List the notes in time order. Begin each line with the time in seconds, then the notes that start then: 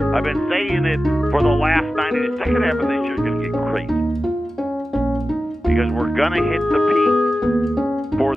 0.00 G#1 C#4 G#4
0.18 F#4
0.35 D#4 F4
0.53 C#4
0.68 C#2 D#4 F4
0.88 F4
1.05 D#4 F#4
1.23 G#4
1.40 G#1 F4
1.59 D#4
1.75 D#4 B4
1.95 G#4
2.11 B3 A#4
2.30 B4
2.45 D#2 B3 G#4
2.66 A#4
2.82 C#4 G#4
3.01 F#4
3.17 A#1 D#4 G#4
3.54 C#4
3.88 D#2 D#4
4.24 F4
4.58 C#4
4.93 A#1 C#4
5.29 D#4
5.64 D#2 D#4 F4
6.00 D#4
6.35 G#1 F4 G#4
6.70 D#4
7.06 B3
7.42 D#2 B3
7.77 C#4
8.12 G#1 D#4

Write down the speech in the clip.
I've been saying it for the last ninety. The second half of this year is going to get crazy because we're going to hit the peak for